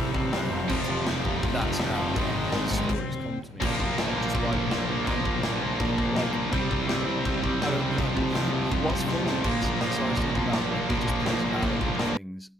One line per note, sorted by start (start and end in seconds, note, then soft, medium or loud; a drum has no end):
0.00 0.12 C3 loud
0.00 0.13 G3 loud
0.00 0.14 C4 loud
0.13 0.27 A1 loud
0.13 0.32 C3 medium
0.13 0.32 G3 medium
0.13 0.33 C4 medium
0.13 kick medium
0.32 0.45 C2 loud
0.32 0.50 C3 loud
0.32 0.50 G3 medium
0.32 3.38 C4 loud
0.32 snare loud
0.32 open hi-hat medium
0.50 0.63 F1 medium
0.50 0.68 F2 medium
0.50 0.68 C3 loud
0.50 0.69 F3 loud
0.69 0.83 F1 loud
0.69 0.86 F2 loud
0.69 0.87 C3 loud
0.69 0.88 F3 loud
0.69 kick loud
0.69 crash loud
0.88 1.00 F1 loud
0.88 1.04 F2 medium
0.88 1.04 C3 loud
0.88 1.05 F3 loud
1.05 1.18 F1 medium
1.05 1.22 F2 medium
1.05 1.23 C3 loud
1.05 1.24 F3 loud
1.05 snare loud
1.05 open hi-hat medium
1.24 1.37 F1 medium
1.24 1.41 F2 medium
1.24 1.42 C3 medium
1.24 1.42 F3 loud
1.24 kick medium
1.43 1.56 F1 loud
1.43 1.60 F2 medium
1.43 1.60 C3 loud
1.43 1.61 F3 loud
1.43 kick loud
1.43 open hi-hat medium
1.61 1.74 F1 loud
1.61 1.78 F2 medium
1.61 1.79 C3 medium
1.61 1.79 F3 medium
1.61 kick medium
1.79 2.16 F1 medium
1.79 1.96 F2 medium
1.79 1.97 C3 medium
1.79 1.98 F3 loud
1.79 snare loud
1.79 open hi-hat medium
1.97 2.14 F2 loud
1.97 2.15 C3 medium
1.97 2.15 F3 medium
2.16 2.29 G#1 loud
2.16 2.32 G#2 loud
2.16 2.33 D#3 loud
2.16 2.33 G#3 loud
2.16 kick loud
2.16 open hi-hat medium
2.33 2.46 G#1 medium
2.33 2.50 G#2 medium
2.33 2.51 D#3 medium
2.33 2.52 G#3 loud
2.51 2.65 G#1 medium
2.51 2.69 G#2 medium
2.51 2.70 D#3 medium
2.51 2.70 G#3 loud
2.51 snare loud
2.51 open hi-hat medium
2.70 2.84 G1 loud
2.70 2.88 G#2 medium
2.70 2.88 D#3 medium
2.70 2.88 G#3 medium
2.70 kick loud
2.89 kick loud
2.89 crash loud
3.60 3.77 A#1 loud
3.60 3.78 A#2 medium
3.60 3.78 F3 loud
3.60 3.79 A#3 loud
3.60 kick loud
3.60 crash loud
3.60 crash medium
3.78 3.95 A#1 loud
3.78 3.97 A#2 medium
3.78 3.97 F3 loud
3.78 3.98 A#3 loud
3.78 kick medium
3.97 4.13 A#1 medium
3.97 4.14 A#2 loud
3.97 4.15 F3 loud
3.97 4.16 A#3 medium
3.97 snare loud
3.97 crash medium
4.15 4.31 A#1 medium
4.15 4.32 A#2 medium
4.15 4.33 F3 medium
4.15 4.33 A#3 medium
4.33 4.66 A#1 medium
4.33 4.51 A#2 loud
4.33 4.52 F3 loud
4.33 4.52 A#3 loud
4.33 kick loud
4.33 crash medium
4.52 4.69 A#2 medium
4.52 4.70 F3 medium
4.52 4.70 A#3 medium
4.52 kick medium
4.69 5.01 A#1 loud
4.69 4.87 A#2 medium
4.69 4.87 F3 loud
4.69 4.88 A#3 medium
4.69 snare loud
4.69 crash medium
4.88 5.05 A#2 medium
4.88 5.06 F3 medium
4.88 5.06 A#3 medium
5.06 5.23 A#1 loud
5.06 5.23 A#2 loud
5.06 5.24 F3 loud
5.06 5.24 A#3 loud
5.06 kick loud
5.06 crash medium
5.24 5.41 A#1 medium
5.24 5.42 A#2 loud
5.24 5.43 F3 loud
5.24 5.43 A#3 loud
5.24 kick loud
5.43 5.59 A#1 medium
5.43 5.60 A#2 medium
5.43 5.61 F3 medium
5.43 5.61 A#3 medium
5.43 snare loud
5.43 crash medium
5.61 5.77 A#1 loud
5.61 5.77 A#2 loud
5.61 5.78 F3 medium
5.61 5.78 A#3 loud
5.79 5.95 A#1 medium
5.79 5.95 A#2 medium
5.79 5.96 F3 loud
5.79 5.96 A#3 loud
5.79 kick loud
5.79 crash medium
5.96 6.13 A#1 loud
5.96 6.12 A#2 medium
5.96 6.13 F3 medium
5.96 6.14 A#3 loud
5.96 kick medium
6.14 6.31 A#1 medium
6.14 6.31 A#2 medium
6.14 6.32 F3 loud
6.14 6.33 A#3 loud
6.14 snare loud
6.14 crash medium
6.32 6.49 A#1 medium
6.32 6.50 A#2 medium
6.32 6.51 F3 medium
6.32 6.51 A#3 loud
6.51 6.68 C2 loud
6.51 6.69 C3 loud
6.51 6.69 G3 loud
6.51 6.70 C4 loud
6.51 kick loud
6.51 crash medium
6.69 6.87 C2 loud
6.69 6.87 C3 medium
6.69 6.87 G3 medium
6.69 6.88 C4 loud
6.69 kick medium
6.87 7.04 C2 medium
6.87 7.05 C3 medium
6.87 7.05 G3 loud
6.87 7.06 C4 loud
6.87 snare loud
6.87 crash medium
7.05 7.22 C2 loud
7.05 7.23 C3 medium
7.05 7.23 G3 medium
7.05 7.24 C4 loud
7.24 7.57 C2 loud
7.24 7.41 C3 loud
7.24 7.41 G3 medium
7.24 7.42 C4 loud
7.24 kick loud
7.24 crash medium
7.42 7.60 C3 medium
7.42 7.60 G3 medium
7.42 7.60 C4 medium
7.42 kick medium
7.61 7.92 C2 loud
7.61 7.78 C3 medium
7.61 7.79 G3 medium
7.61 7.79 C4 loud
7.61 snare loud
7.61 crash medium
7.79 7.97 C3 medium
7.79 7.97 G3 medium
7.79 7.97 C4 medium
7.97 8.14 C2 loud
7.97 8.14 F2 loud
7.97 8.15 C3 loud
7.97 8.17 F3 loud
7.97 kick loud
7.97 crash medium
8.16 8.32 C2 medium
8.16 8.32 F2 medium
8.16 8.33 C3 loud
8.16 8.34 F3 loud
8.16 kick medium
8.33 8.50 C2 medium
8.33 8.51 F2 loud
8.33 8.51 C3 medium
8.33 8.53 F3 medium
8.33 snare loud
8.33 crash medium
8.52 8.68 C2 medium
8.52 8.69 F2 medium
8.52 8.70 C3 medium
8.52 8.71 F3 medium
8.71 8.87 C2 loud
8.71 8.87 F2 loud
8.71 8.88 C3 loud
8.71 8.89 F3 loud
8.71 kick loud
8.71 crash medium
8.88 9.05 C2 loud
8.88 9.05 F2 medium
8.88 9.06 C3 medium
8.88 9.07 F3 medium
8.88 kick medium
9.06 9.23 C2 loud
9.06 9.23 F2 medium
9.06 9.24 C3 medium
9.06 9.25 F3 medium
9.06 snare medium
9.24 9.41 C2 medium
9.24 9.42 F2 medium
9.24 9.42 C3 medium
9.24 9.43 F3 loud
9.24 snare medium
9.44 9.60 A#1 loud
9.44 9.61 A#2 loud
9.44 9.61 F3 loud
9.44 9.62 A#3 loud
9.44 kick loud
9.44 crash loud
9.44 crash medium
9.61 9.78 A#1 medium
9.61 9.79 A#2 medium
9.61 9.80 F3 loud
9.61 9.80 A#3 medium
9.61 kick medium
9.79 9.96 A#1 medium
9.79 9.97 A#2 medium
9.79 9.98 F3 loud
9.79 9.98 A#3 loud
9.79 snare loud
9.79 crash medium
9.97 10.14 A#1 medium
9.97 10.14 A#2 medium
9.97 10.15 F3 loud
9.97 10.15 A#3 loud
10.15 10.48 A#1 loud
10.15 10.32 A#2 loud
10.15 10.33 F3 loud
10.15 10.33 A#3 loud
10.15 kick loud
10.15 crash medium
10.33 10.51 A#2 medium
10.33 10.52 F3 medium
10.33 10.52 A#3 medium
10.33 kick medium
10.52 10.84 A#1 loud
10.52 10.69 A#2 medium
10.52 10.70 F3 medium
10.52 10.70 A#3 medium
10.52 snare loud
10.52 crash medium
10.70 10.87 A#2 medium
10.70 10.87 F3 loud
10.70 10.88 A#3 loud
10.88 11.05 A#1 loud
10.88 11.06 A#2 loud
10.88 11.06 F3 loud
10.88 11.06 A#3 loud
10.88 kick loud
10.88 crash medium
11.07 11.24 A#1 medium
11.07 11.24 A#2 medium
11.07 11.24 F3 medium
11.07 11.25 A#3 loud
11.07 kick loud
11.24 11.41 A#1 medium
11.24 11.42 A#2 medium
11.24 11.42 F3 loud
11.24 11.43 A#3 medium
11.24 snare loud
11.24 crash medium
11.43 11.59 A#1 loud
11.43 11.61 A#2 medium
11.43 11.61 F3 medium
11.43 11.62 A#3 loud
11.62 11.78 A#1 medium
11.62 11.79 A#2 medium
11.62 11.80 F3 loud
11.62 11.80 A#3 loud
11.62 kick loud
11.62 crash medium
11.80 11.96 A#1 loud
11.80 11.97 A#2 medium
11.80 11.97 F3 loud
11.80 11.98 A#3 loud
11.80 kick medium
11.98 12.14 A#1 medium
11.98 12.15 A#2 medium
11.98 12.16 F3 loud
11.98 12.16 A#3 loud
11.98 snare loud
11.98 crash medium